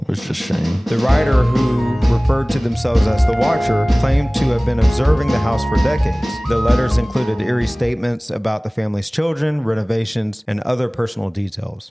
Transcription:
0.17 snare
0.40 snare
0.51 snare
0.63 snare
0.86 snare
0.98 snare
1.09 fingered electric bass G#1, grand piano G#3 C4 D#4 G#4, kick, snare, crash
1.32 fingered electric bass A#1, flute C6, kick, closed hi-hat
1.44 closed hi-hat
1.55 grand piano G#3 C4 D#4 G#4, snare, closed hi-hat
1.78 fingered electric bass G#1, flute A#5, closed hi-hat
2.01 fingered electric bass A#1, flute G#5, kick, snare, closed hi-hat
2.25 fingered electric bass G#1, kick, closed hi-hat
2.49 fingered electric bass G#1, snare, closed hi-hat
2.72 fingered electric bass D#1, flute F5, closed hi-hat
2.85 fingered electric bass E1
2.95 fingered electric bass F1, grand piano G#3 C4 F4 G#4, kick, snare, closed hi-hat
3.18 fingered electric bass G1, kick, closed hi-hat
3.41 grand piano G#3 C4 F4 G#4, snare, closed hi-hat
3.65 fingered electric bass G#1, closed hi-hat
3.88 fingered electric bass A#1, kick, snare, closed hi-hat
4.11 fingered electric bass G#1, grand piano F5, kick, closed hi-hat
4.20 grand piano G#5
4.35 fingered electric bass B1, grand piano G#5, snare, closed hi-hat
4.58 fingered electric bass C2, grand piano A#5, closed hi-hat
4.80 fingered electric bass C#2, grand piano G#3 C#4 F4 G#4, kick, snare, closed hi-hat
5.04 fingered electric bass D#2, flute C6, kick, closed hi-hat
5.17 closed hi-hat
5.27 grand piano G#3 C#4 F4 G#4, snare, closed hi-hat
5.52 fingered electric bass C#2, flute A#5, closed hi-hat
5.75 fingered electric bass D#2, kick, snare, closed hi-hat
5.98 fingered electric bass C#2, flute G#5, kick, closed hi-hat
6.11 snare
6.22 flute A#5, snare, closed hi-hat
6.33 muted fingered electric bass stroke
6.45 fingered electric bass C#2, flute D#6, closed hi-hat
6.56 closed hi-hat
6.66 fingered electric bass D#2, grand piano G#3 A#3 D#4 G#4, kick, snare, closed hi-hat
6.91 fingered electric bass G2, flute C6, kick, closed hi-hat
7.03 closed hi-hat
7.14 grand piano G#3 A#3 D#4 G#4, flute A#5, snare, closed hi-hat
7.38 fingered electric bass G#2, flute G#5, closed hi-hat
7.60 fingered electric bass D#2, grand piano G3 A#3 D#4 G4, flute G#5, kick, snare, closed hi-hat
7.72 flute G5
7.84 fingered electric bass C#2, kick, closed hi-hat
8.07 fingered electric bass C#2
8.30 fingered electric bass D2, snare
8.42 snare

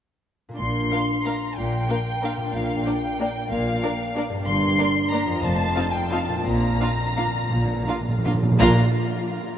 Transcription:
0.49 harp A#2 A#3
0.53 harp D4 D5
0.59 double bass section A#1, cello section A#2, timpani A#2, violin section C6
0.92 viola section A#3 D4, violin section A#4 F5
1.26 viola section A#3 D4, violin section A#4 F5 A#5
1.57 double bass section A#1, cello section A#2, violin section G5
1.89 viola section A#3 D4, violin section A#4 F5
2.23 viola section A#3 D4, violin section A#4 F5
2.37 harp A#2
2.41 harp A#3
2.46 harp D4
2.50 harp D5
2.54 double bass section A#1, cello section A#2, violin section F5
2.86 viola section A#3 D4, violin section A#4 D5 G5
3.20 viola section A#3 D4, violin section A#4 D5
3.51 double bass section A#1, cello section A#2, violin section F5
3.83 viola section A#3 D4, violin section A#4 D5
4.15 viola section A#3 D4, violin section A#4 D5
4.29 harp G2
4.34 harp A#3
4.38 harp D4
4.43 double bass section G1, harp D5
4.47 cello section G2, violin section C6
4.78 viola section A#3 D4, violin section A#4 D5
5.11 viola section A#3 D4, violin section A#4 D5 A#5
5.26 harp F2
5.31 harp C4
5.35 harp F4
5.39 timpani F2, cello section F2, harp D#5, violin section A5
5.44 double bass section F1
5.76 viola section C4 D#4, violin section F4 F5
5.93 violin section G5
6.11 viola section C4 D#4, violin section F4 F5 A5
6.28 harp A#2
6.32 harp A#3
6.37 harp F4
6.41 double bass section A#1, timpani A#2, cello section A#2, harp D5, violin section A#5
6.52 timpani A#2
6.69 timpani A#2
6.77 timpani A#2, viola section A#3 D4
6.81 timpani A#2, violin section F4 F5
6.94 timpani A#2
7.02 timpani A#2
7.11 timpani A#2
7.17 timpani A#2, viola section A#3 D4, violin section F4 F5
7.27 timpani A#2
7.35 timpani A#2
7.42 timpani A#2
7.50 double bass section A#1, timpani A#2, cello section A#2
7.58 timpani A#2
7.66 timpani A#2
7.75 timpani A#2
7.83 timpani A#2
7.87 viola section A#3 D4, violin section F4 F5
7.91 timpani A#2
8.01 timpani A#2
8.09 timpani A#2
8.18 timpani A#2
8.25 timpani A#2, viola section A#3 D4, violin section F4 F5
8.34 timpani A#2
8.43 timpani A#2
8.51 timpani A#2
8.57 double bass section A#1, harp A#2 A#3 F4, cello section A#2, timpani A#2, viola section A#3 D4, violin section F4 F5 A#5
8.62 harp D5 F5

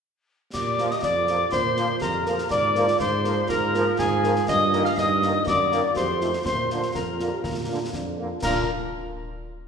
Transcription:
0.53 tuba A#2, euphonium G4, woodwind section D5, cornet D5, piccolo D6, concert bass drum, snare, crash
0.78 trombone section F3 A#3, french horn section A#3 F4 A#4, snare
0.91 woodwind section D#5, cornet D#5, piccolo D#6, snare
1.03 tuba F2, euphonium F4, woodwind section D5, cornet D5, piccolo D6, concert bass drum, snare
1.27 trombone section F3 A#3, french horn section A#3 F4 A#4, snare
1.52 tuba A#2, euphonium F4, woodwind section C5, cornet C5, piccolo C6, concert bass drum, snare
1.77 trombone section F3 A#3, french horn section A#3 F4 A#4, snare
2.01 tuba F2, euphonium G4, woodwind section A#4, cornet A#4, piccolo A#5, concert bass drum, snare
2.26 trombone section F3 A#3, french horn section A#3 F4 A#4, snare
2.38 snare
2.50 tuba G#2, euphonium F4, woodwind section D5, cornet D5, piccolo D6, concert bass drum, snare
2.75 trombone section F3 A#3, french horn section A#3 F4 A#4, snare
2.88 snare
2.99 tuba G#2, woodwind section C5, cornet C5, piccolo C6, concert bass drum, snare
3.24 trombone section F3 A#3, french horn section A#3 F4 A#4, snare
3.49 tuba G#2, euphonium F4, woodwind section A#4, cornet A#4, piccolo A#5, concert bass drum, snare
3.74 trombone section F3 A#3, french horn section A#3 F4 A#4, snare
3.99 tuba G#2, cornet G#4, woodwind section G#4, piccolo G#5, concert bass drum, snare
4.24 trombone section F3 A#3, french horn section A#3 F4 A#4, snare
4.36 snare
4.48 tuba G2, woodwind section D#5, cornet D#5, piccolo D#6, concert bass drum, snare, crash
4.73 trombone section D#3 A#3, french horn section A#3 D#4 A#4, snare
4.84 woodwind section F5, cornet F5, piccolo F6, snare
4.97 tuba G2, euphonium D#4, woodwind section D#5, cornet D#5, piccolo D#6, concert bass drum, snare
5.22 trombone section D#3 A#3, french horn section A#3 D#4 A#4, snare
5.46 tuba F#2, euphonium F#4, woodwind section D5, cornet D5, piccolo D6, concert bass drum, snare
5.72 trombone section D#3 A#3, french horn section A#3 D#4 A#4, snare
5.96 tuba F2, euphonium G4, cornet C5, woodwind section C5, piccolo C6, concert bass drum, snare
6.21 trombone section D#3 A3, french horn section A3 D#4 F4, snare
6.33 snare
6.45 tuba A#2, euphonium F4, woodwind section C5, cornet C5, piccolo C6, concert bass drum, snare
6.70 trombone section D3 A#3, french horn section A#3 D4 F4, snare
6.83 snare
6.94 tuba F2, euphonium F4, woodwind section A#4, cornet A#4, piccolo A#5, concert bass drum, snare
7.20 trombone section D3 A#3, french horn section A#3 D4 F4, snare
7.32 euphonium G4
7.44 tuba A#2, euphonium F4, concert bass drum, snare
7.68 trombone section D3 A#3, french horn section A#3 D4 F4
7.93 tuba F2, euphonium D4, concert bass drum, snare
8.17 trombone section D3 A#3, french horn section A#3 D4 F4
8.42 tuba A#2, trombone section D3 A#3, french horn section A#3 D4 F4, woodwind section A#4, cornet A#4, piccolo A#5, concert bass drum, snare, crash

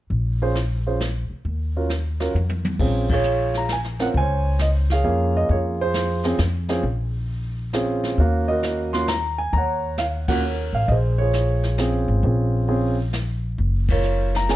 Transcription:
0.10 upright bass A#1, brush sweep, kick
0.42 grand piano C#4 F4 G#4 C5
0.55 snare, hi-hat pedal
0.87 grand piano C#4 F4 G#4 C5
1.00 snare, hi-hat pedal
1.30 muted upright bass stroke
1.45 upright bass D#2, brush sweep, kick
1.76 grand piano C#4 F4 F#4 A#4
1.89 snare, hi-hat pedal
2.20 grand piano C#4 F4 F#4 A#4, snare
2.34 upright bass F2, high tom
2.49 high tom
2.65 high tom
2.79 upright bass A#1, grand piano C4 C#4 F4 G#4, brush sweep, kick, crash
3.09 grand piano F4 G#4, kick, ride
3.14 grand piano C#5
3.24 hi-hat pedal
3.54 grand piano A#5, snare
3.69 grand piano G#5, snare, hi-hat pedal
3.84 snare
3.99 grand piano C4 C#4 F4 A#4 F#5, snare
4.14 upright bass C#2, grand piano C5 G#5, brush sweep, kick
4.18 grand piano C#5
4.59 grand piano D#5, snare, hi-hat pedal
4.90 grand piano G#4 C#5 F5, snare
5.04 upright bass F2, grand piano A#3 C#4 F4 G#4
5.37 grand piano D#5
5.49 upright bass F2, grand piano F4 G#4 C#5, brush sweep, kick
5.81 grand piano F4 G#4 C5
5.94 snare, hi-hat pedal
6.24 grand piano C4 C#4 F4 G#4, snare
6.38 upright bass F2, snare, hi-hat pedal
6.69 grand piano C4 C#4 F4 G#4, snare
6.83 upright bass A#1, brush sweep, kick
7.73 grand piano C4 C#4 F4 G#4, snare, hi-hat pedal
8.03 snare
8.18 upright bass D#2, grand piano A#3 C#4 F#4 F5, brush sweep, kick
8.48 grand piano F#4 A#4 D#5
8.63 snare, hi-hat pedal
8.93 grand piano A#3 C#4 F4 F#4 C6, snare
9.08 grand piano A#5, snare, hi-hat pedal
9.38 grand piano G#5
9.53 upright bass D#2, grand piano A#5, brush sweep, kick
9.57 grand piano C#5 F#5
9.98 grand piano F5, snare, hi-hat pedal
10.28 grand piano A#3 C#4 F4 F#4 F#5, kick, ride
10.32 grand piano A#4 C#5
10.73 upright bass A1, grand piano F5
10.88 upright bass A#1, grand piano G#4 C5 D#5, brush sweep, kick
11.18 grand piano F4 G#4 C#5
11.33 snare, hi-hat pedal
11.63 snare
11.78 grand piano C4 C#4 F4 G#4, snare, hi-hat pedal
12.08 upright bass G#1
12.23 upright bass A#1, grand piano C4 C#4 F4 G#4, brush sweep, kick
12.68 grand piano C4 C#4 F4 G#4
13.13 snare, hi-hat pedal
13.58 upright bass F#1, brush sweep, kick
13.88 grand piano F4 A#4 C#5, kick, ride
14.03 hi-hat pedal
14.35 grand piano A#5, snare
14.49 grand piano A#3 C#4 F4 G#4 G#5, snare, hi-hat pedal

